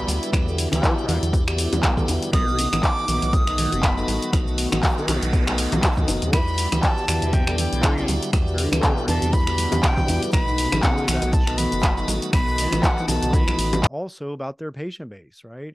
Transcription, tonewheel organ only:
Already playing: B3 E4 F#4 G4 D5
0.33 B3 E4 F#4 G4 D5
0.72 B3 E4 F#4 G4 D5
1.08 B3 E4 F#4 G4 D5
1.47 B3 E4 F#4 G4 D5
1.97 B3 E4 F#4 G4 D5
2.33 B3 D#4 F#4 A4 D#5
2.72 B3 D#4 F#4 A4 D#5
3.08 B3 D#4 F#4 A4 D#5
3.47 B3 D#4 F#4 A4 D#5
3.97 B3 D#4 F#4 A4 D#5
4.33 B3 D#4 F#4 A4 D#5
4.72 B3 D#4 F#4 A4 D#5
5.08 B3 D#4 F#4 A4 D#5
5.47 B3 D#4 F#4 A4 D#5
5.97 B3 D#4 F#4 A4 D#5
6.33 B3 E4 F#4 G4 D5
6.72 B3 E4 F#4 G4 D5
7.08 B3 E4 F#4 G4 D5
7.47 B3 D4 E4 G4 D5
7.98 B3 E4 F#4 G4 D5
8.33 B3 E4 F#4 G4 D5
8.72 B3 E4 F#4 G4 D5
9.08 B3 E4 F#4 G4 D5
9.48 B3 E4 F#4 G4 D5
9.97 B3 E4 F#4 G4 D5
10.33 B3 D#4 F#4 A4 D#5
10.72 B3 D#4 F#4 A4 D#5
11.08 B3 D#4 F#4 A4 D#5
11.47 B3 D#4 F#4 A4 D#5
11.97 B3 D#4 F#4 A4 D#5
12.33 B3 D#4 F#4 A4 D#5
12.72 B3 D#4 F#4 A4 D#5
13.08 B3 D#4 F#4 A4 D#5
13.47 B3 D#4 F#4 A4 D#5

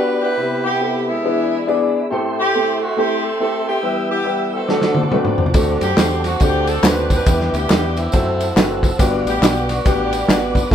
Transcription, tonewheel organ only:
Already playing: G4 D5 F#5 B5
0.37 B4 E5 B5
1.24 G#4 D5
2.10 A4 E5 G5 C6
3.83 B4 E6
4.67 C5 F#5 A5 D6
7.26 B4 E5 G5 D6
8.12 C5 F#5 A5 E6
8.98 B4 D5 F#5 D6

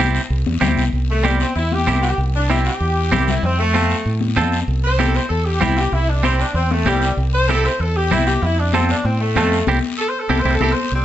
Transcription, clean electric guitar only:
0.00 C4 E4 G4
0.61 C4 E4 G4
1.24 C4 E4 G4
1.87 C4 E4 G4
2.50 C4 E4 G4
3.12 C4 E4 G4
3.74 C4 F4 A4
4.36 C4 F4 A4
4.99 C4 E4 G4
5.61 C4 E4 G4
6.23 C4 E4 G4
6.86 C4 E4 G4
7.49 C4 E4 G4
8.11 C4 E4 G4
8.74 C4 F4 A4
9.36 C4 F4 A4
9.68 C4 E4 G4
10.30 C4 E4 G4
10.45 C4 E4 G4
10.61 C4 E4 G4

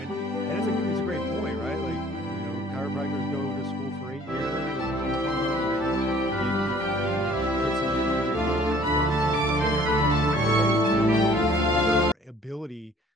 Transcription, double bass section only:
0.09 G2
1.09 E2
2.13 G2
4.28 C2
4.79 C2
5.30 C2
5.80 C2
6.32 G1
6.82 G1
7.33 C2
7.84 C2
8.35 D2
8.86 D2
9.37 D2
9.87 D2
10.37 A1
10.87 A1
11.36 D2
11.85 D2

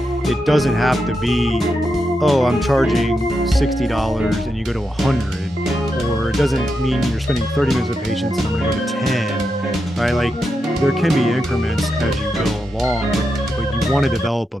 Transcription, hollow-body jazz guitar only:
0.47 F3 A3 D#4 G#4
0.93 F3 A3 D#4 G#4
1.61 A3 D#4 G#4
2.50 F3 A3 D#4 G#4
2.83 F3 A3 D#4 G#4
3.30 F3 G#3 C#4
4.19 F3 A3 D#4 G#4
5.00 G#3 C#4 F4
5.66 G#3 C#4 F4
6.57 G#3 C#4 F4
6.91 G#3 C#4 F4
8.61 G#3 C#4 F4
9.28 G#3 C#4 F4
9.63 G#3 C#4 F4
10.63 D#3 A#3 C#4 F#4
11.09 D#3 A#3 C#4 F#4
12.00 E3 A#3 C#4 G4
12.35 E3 A#3 C#4 G4
13.01 G#3 C#4 F4

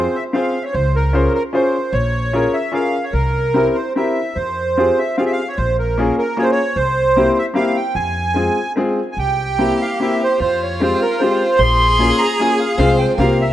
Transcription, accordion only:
Already playing: C5
0.15 E5
0.33 F5
0.62 C#5 E5
0.73 C5
0.96 A#4
1.34 A#4
1.55 C5
1.93 C#5
2.54 E5
2.74 F5
3.04 C#5
3.13 A#4
3.75 C5
3.96 E5
4.35 C5
4.99 E5
5.17 F5
5.25 E5
5.32 F5
5.48 C#5
5.57 C5
5.79 A#4
6.18 A#4
6.38 C#5
6.43 C5
6.52 C#5
6.76 C5
7.38 E5
7.55 F5
7.76 G5
7.95 G#5
9.12 G#5
9.19 G5
9.81 F5
10.01 E5
10.23 C5
10.41 C5
10.63 C#5
10.83 C5
11.02 A#4
11.19 C5
11.58 C6
12.18 A#5
12.39 G#5
12.60 F5
12.77 F5
12.98 G5
13.18 F5
13.41 E5

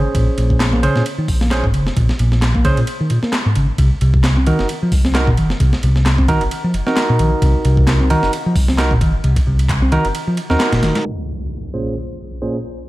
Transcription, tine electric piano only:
Already playing: C#4 G#4 C5
0.83 C#4 G#4 C5
1.51 C#4 G#4 C5
2.65 C#4 G#4 C5
4.47 D#4 F#4 A#4
5.15 D#4 F#4 A#4
6.28 D#4 F#4 A#4
6.87 D#4 F#4 A#4
8.10 D#4 F#4 A#4
8.78 D#4 F#4 A#4
9.92 D#4 F#4 A#4
10.50 D#4 F#4 A#4
11.74 A#2 C#4 G#4 C5
12.42 A#2 C#4 G#4 C5

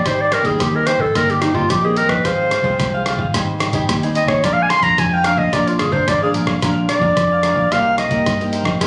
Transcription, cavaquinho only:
0.05 G4 C5 D#5 G#5
0.32 G4 C5 D#5 G#5
0.45 G4 C5 D#5 G#5
0.75 C5 D#5 G#5
0.87 G4 C5 D#5 G#5
0.99 C5 D#5 G#5
1.15 D#4 G4 C5 D#5
1.54 D#4 G4 C5 D#5
1.70 D#4 G4 C5 D#5
1.84 G4 C5 D#5
1.96 D#4 G4 C5 D#5
2.09 G4 C5 D#5
2.24 F4 G#4 C5 F5
2.51 F4 G#4 C5 F5
2.64 F4 G#4 C5 F5
2.94 G#4 C5 F5
3.06 F4 G#4 C5 F5
3.19 G#4 C5 F5
3.35 C5 D#5 G#5
3.74 G4 C5 D#5 G#5
3.89 G4 C5 D#5 G#5
4.03 C5 D#5 G#5
4.15 G4 C5 D#5 G#5
4.28 C5 D#5 G#5
4.43 D4 A#4 F5 G#5
4.69 D4 A#4 F5 G#5
4.82 D4 A#4 F5 G#5
5.12 A#4 F5 G#5
5.24 D4 A#4 F5 G#5
5.37 A#4 F5 G#5
5.53 D4 A#4 F5 G#5
5.92 D4 A#4 F5 G#5
6.08 D4 A#4 F5 G#5
6.22 A#4 F5 G#5
6.34 D4 A#4 F5 G#5
6.46 A#4 F5 G#5
6.62 D4 A#4 F5 G#5
6.88 D4 A#4 F5 G#5
7.01 D4 A#4 F5 G#5
7.31 A#4 F5 G#5
7.43 D4 A#4 F5 G#5
7.56 A#4 F5 G#5
7.71 D#4 A#4 C5 D#5
8.11 D#4 A#4 C5 D#5
8.26 D#4 A#4 C5 D#5
8.40 A#4 C5 D#5
8.52 D#4 A#4 C5 D#5
8.65 A#4 C5 D#5
8.81 G#4 A#4 D#5 G#5

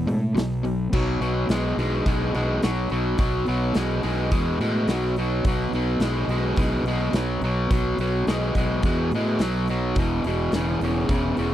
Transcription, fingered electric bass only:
0.06 A2
0.35 B1
0.92 B1
1.20 B1
1.49 B1
1.77 B1
2.06 B1
2.35 B1
2.64 B1
2.91 B1
3.19 B1
3.48 B1
3.75 B1
4.04 B1
4.32 E2
4.59 A2
4.87 B1
5.45 B1
5.71 B1
5.99 B1
6.28 B1
6.57 B1
6.83 B1
7.13 B1
7.41 B1
7.71 B1
7.98 B1
8.27 B1
8.55 B1
8.83 E2
9.11 A2
9.39 B1
9.96 E1
10.24 E1
10.53 E1
10.80 E1
11.09 E1
11.38 E1

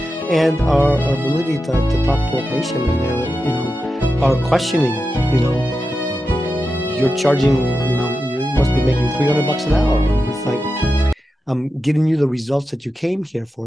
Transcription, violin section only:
Already playing: E5
0.11 D#5
0.21 C#5
0.40 B4
0.79 F#5
0.98 E5
1.16 E5
1.73 C#5
1.93 E5
2.10 F#5
2.38 E5
2.47 D#5
2.67 C#5
3.05 G#5
3.24 F#5
3.43 F#5
4.00 E5
4.16 E5 F#5
4.67 G#5
4.75 A5
4.95 G#5
5.14 F#5
5.44 C#5
5.52 D#5
5.81 E5
5.90 D#5
6.27 B4
6.46 D#5
6.64 E5
6.93 D#5
7.02 E5
7.22 F#5
7.40 E5
8.39 G#5
8.57 F#5
8.76 D#5
8.94 G#5
9.30 F#5
9.49 E5
9.69 D#5
9.87 C#5
10.05 B4
10.62 B5
10.78 G#5
10.99 E5

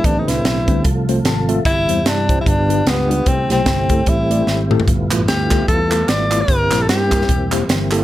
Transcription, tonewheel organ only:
Already playing: B3
0.04 D3 A3 C4 G4
0.84 C3 F3 F4 A4
1.65 C3 E3 G3 E4 G4
2.45 B3 D4 F4
3.26 A3 C4 E4
4.89 B3 F4
6.48 A#3 C4 G4

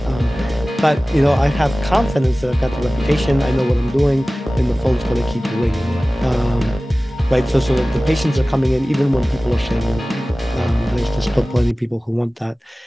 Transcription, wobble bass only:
Already playing: A#1
0.21 A#1
0.50 A#1
0.97 A#1
1.26 F2
1.37 A#1
1.66 G#1
2.72 A#1
2.82 A#1
3.30 A#1
4.46 A#1
4.87 A#1
5.63 F2
6.03 A#1
6.32 G#1
7.38 A#1
7.48 A#1
7.96 A#1
9.13 A#1
9.53 A#1
9.82 A#1
10.29 A#1
10.58 F2
10.69 A#1
10.98 G#1

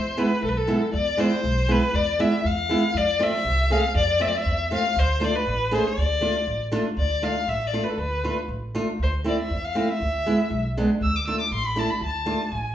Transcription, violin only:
Already playing: C5
0.18 B4
0.44 A4
0.49 B4
0.57 A4
0.94 D5
1.20 C5
1.71 B4
1.95 D5
2.21 E5
2.46 F5
2.97 D5
3.23 E5
3.73 F5
3.97 D5
4.21 E5
4.28 D5
4.37 E5
4.74 F5
4.99 C5
5.24 D5
5.35 B4
5.75 C5
5.86 D5
6.98 D5
7.23 F5
7.49 E5
7.67 D5
7.84 B4
7.90 A4
7.99 B4
9.03 C5
9.28 D5
9.41 E5
9.65 F5
9.81 F5
9.88 E5
11.03 E6
11.16 D6
11.27 E6
11.40 D6
11.54 C6
11.66 B5
11.79 A5
11.90 B5
12.04 A5
12.42 G#5

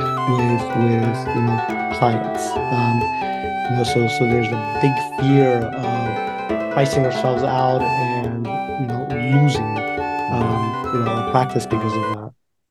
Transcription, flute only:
Already playing: E6
0.17 C6
0.39 A5
0.60 G5
1.27 A5
1.49 A5
1.70 F#5
2.13 E5
2.50 B5
2.56 A5
3.22 G5
3.88 F#5
4.52 A5
5.11 A5
5.20 G5
5.85 G5
6.50 E5
7.79 A5
8.45 G5
9.13 F#5
9.55 A5
9.78 F#5
9.99 A5
10.41 C6
10.85 E6
11.07 D6
11.71 C6

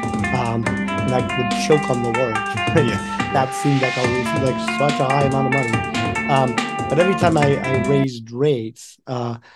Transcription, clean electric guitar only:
Already playing: G4
0.24 F4
0.67 D4
0.88 E4
1.30 F4
1.72 G4
2.14 A4
2.35 G4
2.57 F4
2.77 A4
3.20 G4
3.83 F4
4.04 D4
4.26 E4
4.68 F4
5.10 G4
5.52 A4
5.73 G4
5.94 F4
6.16 A4
6.58 G4
7.00 F4
7.42 D4
7.64 E4

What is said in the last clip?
mm-hmm. um and i would choke on the right? yeah, that yeah. seemed like a re- like such a high amount of money um but every time i i raised rates uh